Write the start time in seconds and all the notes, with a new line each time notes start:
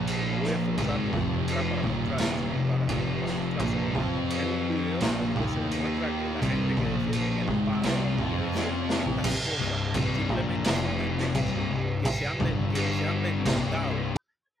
Already playing: A#1 A#2 F3 A#3
0.07 crash
0.44 snare
0.78 G#1 G#2 D#3 G#3, kick, crash
1.13 F1 F2 C3 F3, kick
1.48 crash
1.83 D#1 D#2 A#2 D#3, kick
2.18 snare, crash
2.54 F1 F2 C3
2.89 F1 F2 C3 F3, kick, crash
3.26 snare
3.60 A#1 A#2 F3 A#3, kick, crash
3.95 F2 F3 C4 F4, kick
4.30 crash
5.00 A#1 A#2 F3 A#3, snare, crash
5.36 D#2 D#3 A#3 D#4, kick
5.71 crash
6.41 C2 C3 G3 C4, kick, crash
6.77 A#1 A#2 F3 A#3, kick
7.13 crash
7.48 G#1 G#2 D#3 G#3, kick
7.83 C2 C3 G3 C4, snare, crash
8.18 F2 F3 C4 F4, kick
8.55 snare
8.89 snare
9.06 kick
9.24 kick, crash
9.60 C1 C2 G2
9.93 C1 C2 G2 C3, kick, crash
10.29 A#1 A#2 F3 A#3, kick
10.63 F1 F2 C3 F3, snare, crash
11.18 snare
11.35 C1 C2 G2 C3, kick, crash
11.70 C1 C2 G2
12.05 kick, crash
12.40 G1 G2 D3 G3, kick
12.75 crash
13.45 C1 C2 G2 C3, kick, snare, crash